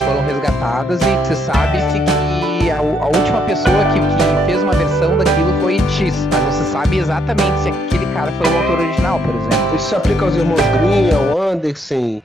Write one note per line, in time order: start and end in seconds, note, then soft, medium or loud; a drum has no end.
0.00 0.22 C2 medium
0.00 0.29 C3 medium
0.00 0.29 G3 medium
0.00 0.29 C4 medium
0.00 0.28 E4 medium
0.00 0.37 G4 medium
0.00 0.27 C5 medium
0.00 0.37 C5 medium
0.00 1.53 C5 medium
0.00 0.38 E5 medium
0.00 1.53 E5 medium
0.00 0.38 G5 medium
0.00 1.53 G5 medium
0.28 0.45 C4 soft
0.28 0.46 E4 medium
0.28 0.46 C5 medium
0.45 0.93 B1 medium
0.45 0.99 G3 medium
0.45 0.99 C4 medium
0.45 1.00 E4 medium
0.45 1.00 C5 medium
0.45 kick loud
0.45 open hi-hat medium
1.00 1.46 C2 medium
1.00 1.35 C3 medium
1.00 1.35 G3 medium
1.00 1.34 C4 medium
1.00 1.34 E4 medium
1.00 1.44 G4 medium
1.00 1.33 C5 loud
1.00 1.44 C5 medium
1.00 1.44 E5 medium
1.00 1.44 G5 medium
1.00 snare loud
1.34 1.54 C4 soft
1.34 1.54 E4 medium
1.34 1.53 C5 medium
1.53 2.34 D2 medium
1.53 1.88 D3 medium
1.53 1.89 A3 medium
1.53 1.89 D4 medium
1.53 1.88 F#4 medium
1.53 3.65 A4 medium
1.53 1.87 A4 loud
1.53 1.81 E5 medium
1.53 1.77 G5 medium
1.53 kick loud
1.53 open hi-hat medium
1.77 3.66 F#5 medium
1.81 3.65 D5 medium
1.88 2.06 D4 soft
1.88 2.07 F#4 medium
1.88 2.07 A4 medium
2.07 2.42 D3 medium
2.07 2.42 A3 medium
2.07 2.42 D4 loud
2.07 2.50 F#4 medium
2.07 2.41 F#4 medium
2.07 2.50 A4 medium
2.07 2.40 A4 medium
2.07 2.50 D5 medium
2.07 2.50 F#5 medium
2.07 snare loud
2.07 open hi-hat soft
2.41 2.60 D4 medium
2.41 2.61 F#4 medium
2.41 2.60 A4 soft
2.41 2.59 B5 medium
2.60 3.40 A1 medium
2.60 3.12 A3 medium
2.60 3.13 D4 medium
2.60 3.13 F#4 medium
2.60 3.13 A4 medium
2.60 2.93 A5 medium
2.60 kick loud
2.60 open hi-hat medium
2.95 3.12 F#5 medium
3.13 3.48 D3 medium
3.13 3.48 A3 medium
3.13 3.48 D4 medium
3.13 3.56 F#4 medium
3.13 3.48 F#4 medium
3.13 3.56 A4 medium
3.13 3.47 A4 loud
3.13 3.57 D5 medium
3.13 3.57 F#5 loud
3.13 snare loud
3.13 open hi-hat soft
3.48 3.67 D4 medium
3.48 3.67 F#4 medium
3.48 3.67 A4 medium
3.48 3.66 E5 medium
3.63 4.01 G2 loud
3.63 7.87 B4 medium
3.63 3.67 F#5 medium
3.67 4.47 G1 loud
3.67 4.02 D3 loud
3.67 4.01 G3 loud
3.67 4.01 B3 loud
3.67 4.00 D4 loud
3.67 4.00 G4 loud
3.67 7.88 D5 medium
3.67 3.88 F#5 medium
3.67 3.84 G5 loud
3.67 kick loud
3.67 open hi-hat soft
3.85 4.02 E5 medium
3.85 7.89 G5 medium
4.01 4.19 G3 soft
4.01 4.19 B3 medium
4.01 4.19 D4 medium
4.01 4.20 G4 medium
4.01 4.20 G5 medium
4.19 4.54 G2 medium
4.19 4.54 D3 medium
4.19 4.55 G3 medium
4.19 4.54 B3 medium
4.19 4.53 D4 medium
4.19 4.62 G4 medium
4.19 4.53 G4 loud
4.19 4.62 B4 medium
4.19 4.63 D5 medium
4.19 4.37 E5 loud
4.19 4.63 G5 medium
4.19 snare loud
4.19 open hi-hat soft
4.37 4.54 D5 medium
4.54 4.71 G3 soft
4.54 4.72 B3 soft
4.54 4.73 D4 medium
4.54 4.73 G4 medium
4.54 4.72 B4 loud
4.72 5.53 D2 medium
4.72 5.25 G3 medium
4.72 5.25 B3 medium
4.72 5.25 D4 medium
4.72 5.26 G4 medium
4.72 4.90 D5 medium
4.72 kick loud
4.72 open hi-hat medium
4.91 5.08 B4 medium
5.09 5.26 A4 medium
5.25 5.60 G2 medium
5.25 5.60 D3 medium
5.25 5.60 G3 medium
5.25 5.60 B3 medium
5.25 5.59 D4 loud
5.25 5.69 G4 medium
5.25 5.60 G4 loud
5.25 5.59 G4 medium
5.25 5.69 B4 medium
5.25 5.69 D5 medium
5.25 5.69 G5 loud
5.25 snare loud
5.25 open hi-hat medium
5.60 5.77 G3 medium
5.60 5.78 B3 medium
5.60 5.78 D4 medium
5.60 5.78 G4 medium
5.78 6.59 G1 loud
5.78 6.13 G2 medium
5.78 6.13 D3 medium
5.78 6.13 G3 medium
5.78 6.13 B3 loud
5.78 6.12 D4 medium
5.78 6.11 G4 loud
5.78 kick loud
5.78 open hi-hat medium
6.12 6.31 G3 soft
6.12 6.30 B3 medium
6.12 6.31 D4 medium
6.12 6.31 G4 medium
6.31 6.66 G2 medium
6.31 6.67 D3 medium
6.31 6.66 G3 medium
6.31 6.66 B3 medium
6.31 6.65 D4 medium
6.31 6.75 G4 medium
6.31 6.64 G4 loud
6.31 6.75 B4 medium
6.31 6.75 D5 medium
6.31 6.75 G5 medium
6.31 snare loud
6.31 open hi-hat medium
6.65 6.83 G3 medium
6.65 6.84 B3 soft
6.65 6.84 D4 medium
6.65 6.85 G4 medium
6.84 7.66 D2 medium
6.84 7.38 G3 medium
6.84 7.38 B3 medium
6.84 7.37 D4 medium
6.84 7.39 G4 medium
6.84 kick loud
6.84 open hi-hat medium
7.38 7.73 G2 medium
7.38 7.73 D3 medium
7.38 7.73 G3 medium
7.38 7.72 B3 medium
7.38 7.72 D4 medium
7.38 7.81 G4 medium
7.38 7.71 G4 medium
7.38 7.81 B4 medium
7.38 7.81 D5 medium
7.38 7.81 G5 medium
7.38 snare loud
7.38 open hi-hat medium
7.72 7.89 G3 soft
7.72 7.90 B3 soft
7.72 7.91 D4 medium
7.72 7.90 G4 soft
7.90 8.72 C2 loud
7.90 8.26 C3 medium
7.90 8.26 G3 medium
7.90 8.26 C4 medium
7.90 8.25 E4 medium
7.90 8.24 G4 medium
7.90 kick loud
7.90 open hi-hat soft
8.25 8.44 C4 soft
8.25 8.45 E4 soft
8.25 8.44 G4 medium
8.44 8.79 C3 medium
8.44 8.80 G3 medium
8.44 8.80 C4 medium
8.44 8.79 E4 medium
8.44 8.88 G4 medium
8.44 8.78 G4 medium
8.44 8.64 B4 medium
8.44 8.88 C5 medium
8.44 8.71 D5 medium
8.44 8.88 E5 medium
8.44 8.88 G5 medium
8.44 10.04 G5 medium
8.44 snare loud
8.44 open hi-hat soft
8.64 10.03 C5 medium
8.71 10.03 E5 medium
8.79 8.96 C4 soft
8.79 8.97 E4 medium
8.79 8.98 G4 medium
8.97 9.79 G1 medium
8.97 9.50 G3 medium
8.97 9.51 C4 medium
8.97 9.50 E4 medium
8.97 9.51 G4 medium
8.97 kick loud
8.97 open hi-hat soft
9.51 9.86 C3 medium
9.51 9.86 G3 medium
9.51 9.86 C4 loud
9.51 9.85 E4 loud
9.51 9.94 G4 medium
9.51 9.84 G4 loud
9.51 9.94 C5 medium
9.51 9.94 E5 medium
9.51 9.94 G5 loud
9.51 snare loud
9.85 10.04 C4 soft
9.85 10.04 E4 medium
9.85 10.03 G4 medium
10.03 10.45 G1 medium
10.03 10.39 G2 loud
10.03 10.39 D3 medium
10.03 10.39 G3 medium
10.03 10.38 B3 medium
10.03 10.37 D4 medium
10.03 10.37 G4 loud
10.03 kick loud
10.03 open hi-hat medium
10.38 10.56 G3 soft
10.38 10.56 B3 medium
10.38 10.56 D4 medium
10.38 10.56 G4 medium
10.56 11.03 A1 loud
10.56 10.92 G2 medium
10.56 10.92 D3 medium
10.56 10.92 G3 medium
10.56 10.92 B3 loud
10.56 10.91 D4 medium
10.56 10.90 G4 medium
10.56 11.00 G4 medium
10.56 11.01 B4 medium
10.56 10.78 C5 medium
10.56 11.01 D5 medium
10.56 10.84 E5 medium
10.56 11.01 G5 medium
10.56 snare loud
10.56 open hi-hat medium
10.61 11.34 G5 medium
10.78 11.34 B4 medium
10.84 11.34 D5 medium
10.91 11.10 G3 soft
10.91 11.10 B3 medium
10.91 11.11 D4 medium
10.91 11.10 G4 medium
11.11 11.34 B1 medium
11.11 11.34 G3 medium
11.11 11.34 B3 medium
11.11 11.34 D4 medium
11.11 11.34 G4 medium
11.11 kick loud
11.11 open hi-hat medium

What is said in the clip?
foram resgatadas e se sabe-se que a, a última pessoa que, que fez uma versão daquilo foi X, mas não se sabe exatamente se aquele cara foi o autor original, por exemplo. Isso se aplica aos irmãos Grimm, ao Anderson.